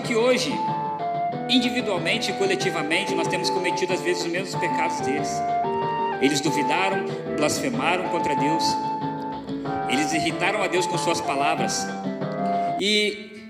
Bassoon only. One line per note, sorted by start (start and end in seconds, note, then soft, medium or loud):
0.04 0.59 D3 medium
0.69 0.96 D3 loud
1.00 1.27 D3 medium
1.33 1.87 E3 medium
1.96 2.51 E3 loud
2.60 3.15 E3 medium
3.25 3.52 E3 loud
3.56 3.83 A2 medium
3.89 4.20 D3 medium
4.53 5.07 D3 medium
5.17 5.71 D3 medium
5.81 6.08 D3 loud
6.12 6.40 D3 medium
6.45 7.00 E3 medium
7.09 7.64 E3 loud
7.73 8.27 A2 medium
8.37 8.64 A2 loud
8.69 8.96 E2 medium
9.01 9.33 E2 medium
9.65 10.19 C#3 medium
10.29 10.84 D3 medium
10.93 11.20 D3 loud
11.25 11.52 D3 medium
11.57 12.11 G2 medium
12.21 12.75 G#2 loud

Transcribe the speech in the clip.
que hoje, individualmente e coletivamente, nós temos cometido às vezes os mesmos pecados deles. Eles duvidaram, blasfemaram contra Deus, eles irritaram a Deus com suas palavras. E